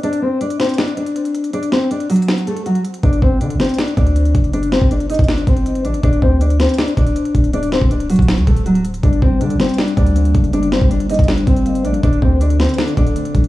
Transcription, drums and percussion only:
0.03 closed hi-hat
0.13 closed hi-hat
0.41 closed hi-hat
0.50 closed hi-hat
0.60 snare, closed hi-hat
0.64 closed hi-hat
0.69 closed hi-hat
0.74 closed hi-hat
0.78 snare, closed hi-hat
0.88 closed hi-hat
0.97 closed hi-hat
1.06 closed hi-hat
1.16 closed hi-hat
1.25 closed hi-hat
1.35 closed hi-hat
1.44 closed hi-hat
1.53 closed hi-hat
1.63 closed hi-hat
1.72 snare
1.91 closed hi-hat
2.00 closed hi-hat
2.10 closed hi-hat, open hi-hat
2.16 closed hi-hat
2.22 closed hi-hat
2.28 snare, closed hi-hat
2.38 closed hi-hat
2.47 closed hi-hat
2.57 closed hi-hat
2.66 closed hi-hat
2.75 closed hi-hat
2.85 closed hi-hat
2.94 closed hi-hat
3.03 kick, closed hi-hat
3.13 closed hi-hat
3.22 kick
3.41 closed hi-hat
3.50 closed hi-hat
3.60 snare, closed hi-hat
3.64 closed hi-hat
3.69 closed hi-hat
3.74 closed hi-hat
3.78 snare, closed hi-hat
3.88 closed hi-hat
3.97 kick, closed hi-hat
4.07 closed hi-hat
4.16 closed hi-hat
4.25 closed hi-hat
4.35 kick, closed hi-hat
4.44 closed hi-hat
4.53 closed hi-hat
4.63 closed hi-hat
4.72 snare
4.82 kick
4.91 closed hi-hat
5.00 closed hi-hat
5.10 closed hi-hat, open hi-hat
5.14 closed hi-hat
5.19 kick, closed hi-hat
5.24 closed hi-hat
5.28 snare, closed hi-hat
5.38 closed hi-hat
5.47 kick, closed hi-hat
5.57 closed hi-hat
5.66 closed hi-hat
5.75 closed hi-hat
5.85 closed hi-hat
5.94 closed hi-hat
6.03 kick, closed hi-hat
6.13 closed hi-hat
6.22 kick
6.41 closed hi-hat
6.50 closed hi-hat
6.60 snare, closed hi-hat
6.64 closed hi-hat
6.69 closed hi-hat
6.74 closed hi-hat
6.78 snare, closed hi-hat
6.88 closed hi-hat
6.97 kick, closed hi-hat
7.07 closed hi-hat
7.16 closed hi-hat
7.25 closed hi-hat
7.35 kick, closed hi-hat
7.44 closed hi-hat
7.53 closed hi-hat
7.63 closed hi-hat
7.72 snare
7.81 kick
7.91 closed hi-hat
8.00 closed hi-hat
8.10 closed hi-hat, open hi-hat
8.16 kick, closed hi-hat
8.22 closed hi-hat
8.28 snare, closed hi-hat
8.38 closed hi-hat
8.47 kick, closed hi-hat
8.57 closed hi-hat
8.66 closed hi-hat
8.75 closed hi-hat
8.85 closed hi-hat
8.94 closed hi-hat
9.03 kick, closed hi-hat
9.13 closed hi-hat
9.22 kick
9.41 closed hi-hat
9.50 closed hi-hat
9.60 snare, closed hi-hat
9.64 closed hi-hat
9.69 closed hi-hat
9.74 closed hi-hat
9.78 snare, closed hi-hat
9.88 closed hi-hat
9.97 kick, closed hi-hat
10.07 closed hi-hat
10.16 closed hi-hat
10.25 closed hi-hat
10.35 kick, closed hi-hat
10.44 closed hi-hat
10.53 closed hi-hat
10.63 closed hi-hat
10.72 snare
10.81 kick
10.91 closed hi-hat
11.00 closed hi-hat
11.10 closed hi-hat, open hi-hat
11.14 closed hi-hat
11.19 kick, closed hi-hat
11.24 closed hi-hat
11.28 snare, closed hi-hat
11.38 closed hi-hat
11.47 kick, closed hi-hat
11.56 closed hi-hat
11.66 closed hi-hat
11.75 closed hi-hat
11.85 closed hi-hat
11.94 closed hi-hat
12.03 kick, closed hi-hat
12.13 closed hi-hat
12.22 kick
12.41 closed hi-hat
12.50 closed hi-hat
12.60 snare, closed hi-hat
12.64 closed hi-hat
12.69 closed hi-hat
12.74 closed hi-hat
12.78 snare, closed hi-hat
12.88 closed hi-hat
12.97 kick, closed hi-hat
13.07 closed hi-hat
13.16 closed hi-hat
13.25 closed hi-hat
13.35 kick, closed hi-hat
13.44 closed hi-hat

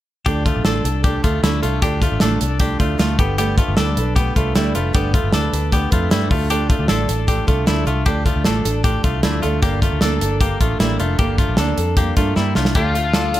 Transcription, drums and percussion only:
0.26 kick, closed hi-hat
0.46 kick, closed hi-hat
0.65 snare, closed hi-hat
0.85 closed hi-hat
1.04 kick, closed hi-hat
1.24 kick, closed hi-hat
1.44 snare, closed hi-hat
1.63 closed hi-hat
1.82 kick, closed hi-hat
2.02 kick, closed hi-hat
2.20 snare, closed hi-hat
2.41 closed hi-hat
2.60 kick, closed hi-hat
2.80 kick, closed hi-hat
2.99 snare, closed hi-hat
3.19 kick, closed hi-hat
3.38 closed hi-hat
3.58 kick, closed hi-hat
3.77 snare, closed hi-hat
3.97 closed hi-hat
4.16 kick, closed hi-hat
4.36 kick, closed hi-hat
4.56 snare, closed hi-hat
4.75 closed hi-hat
4.94 kick, closed hi-hat
5.14 kick, closed hi-hat
5.32 snare, closed hi-hat
5.54 closed hi-hat
5.72 kick, closed hi-hat
5.92 kick, closed hi-hat
6.11 snare, closed hi-hat
6.31 kick, open hi-hat
6.50 closed hi-hat
6.70 kick, closed hi-hat
6.88 snare, closed hi-hat
7.09 closed hi-hat
7.28 kick, closed hi-hat
7.48 kick, closed hi-hat
7.67 snare, closed hi-hat
7.87 closed hi-hat
8.06 kick, closed hi-hat
8.26 kick, closed hi-hat
8.45 snare, closed hi-hat
8.65 closed hi-hat
8.84 kick, closed hi-hat
9.04 kick, closed hi-hat
9.23 snare, closed hi-hat
9.43 closed hi-hat
9.62 kick, closed hi-hat
9.82 kick, closed hi-hat
10.01 snare, closed hi-hat
10.21 closed hi-hat
10.41 kick, closed hi-hat
10.61 kick, closed hi-hat
10.80 snare, closed hi-hat
11.00 closed hi-hat
11.19 kick, closed hi-hat
11.38 kick, closed hi-hat
11.57 snare, closed hi-hat
11.78 closed hi-hat
11.97 kick, closed hi-hat
12.17 kick, closed hi-hat
12.36 snare
12.55 snare
12.65 snare
12.75 kick, closed hi-hat
12.95 closed hi-hat
13.13 snare, closed hi-hat
13.34 closed hi-hat

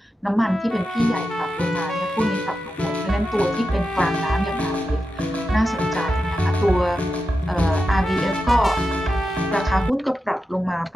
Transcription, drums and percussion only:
0.70 long guiro
1.00 high conga, short guiro
1.15 short guiro
1.30 long guiro
1.59 high conga, short guiro
1.75 short guiro
1.89 long guiro
2.19 high conga, short guiro
2.34 short guiro
2.49 long guiro
2.79 high conga, short guiro
2.94 short guiro
3.09 bombo low, bombo rim, long guiro
3.39 bombo rim, high conga, short guiro
3.54 bombo rim, short guiro
3.69 bombo low, bombo rim, long guiro
3.99 bombo rim, high conga, short guiro
4.14 bombo rim, short guiro
4.29 bombo low, bombo rim, long guiro
4.59 bombo rim, high conga, short guiro
4.74 bombo rim, short guiro
4.89 bombo low, bombo rim, long guiro
5.19 bombo rim, high conga, short guiro
5.34 bombo rim, short guiro
5.49 bombo low, bombo rim, long guiro
5.79 bombo rim, high conga, short guiro
5.93 bombo rim, short guiro
6.08 bombo low, bombo rim, long guiro
6.23 high conga
6.38 bombo rim, high conga, short guiro
6.54 bombo rim, short guiro
6.68 bombo low, bombo rim, long guiro
6.98 bombo rim, high conga, short guiro
7.13 bombo rim, short guiro
7.28 bombo low, bombo rim, long guiro
7.43 high conga
7.57 bombo low, bombo rim, high conga, short guiro
7.73 bombo rim, short guiro
7.88 bombo low, bombo rim, long guiro
8.17 bombo rim, high conga, short guiro
8.33 bombo rim, short guiro
8.47 bombo low, bombo rim, long guiro
8.77 bombo rim, high conga, short guiro
8.91 bombo rim, short guiro
9.07 bombo low, bombo rim, long guiro
9.37 bombo rim, high conga, short guiro
9.51 bombo rim, short guiro
9.67 bombo low, bombo rim
9.82 high conga

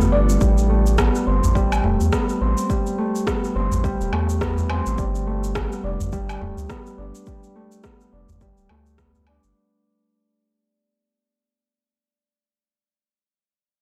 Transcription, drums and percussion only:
0.01 udu, shaker
0.29 shaker
0.41 kick, shaker
0.58 shaker
0.86 shaker
0.98 kick, cross-stick, low woodblock, shaker
1.15 shaker
1.43 udu, shaker
1.55 kick, shaker
1.72 low woodblock, shaker
1.84 udu
2.01 shaker
2.13 kick, cross-stick, shaker
2.29 shaker
2.58 shaker
2.70 kick, shaker
2.87 shaker
3.16 shaker
3.27 kick, cross-stick, shaker
3.44 shaker
3.72 udu, shaker
3.84 kick, shaker
4.01 shaker
4.13 low woodblock
4.29 shaker
4.41 kick, cross-stick, shaker
4.58 udu, shaker
4.70 low woodblock
4.86 shaker
4.98 kick, shaker
5.15 shaker
5.44 shaker
5.55 kick, cross-stick, low woodblock, shaker
5.72 shaker
6.00 udu, shaker
6.13 kick, shaker
6.29 low woodblock, shaker
6.42 udu
6.58 shaker
6.70 kick, cross-stick, shaker
6.86 shaker
7.15 shaker
7.27 kick, shaker
7.44 shaker
7.72 shaker
7.84 kick, cross-stick, shaker
8.01 shaker
8.29 udu, shaker
8.41 kick, shaker
8.58 shaker
8.69 low woodblock
8.86 shaker
8.98 kick, cross-stick, shaker
9.15 udu, shaker
9.27 low woodblock
9.44 shaker

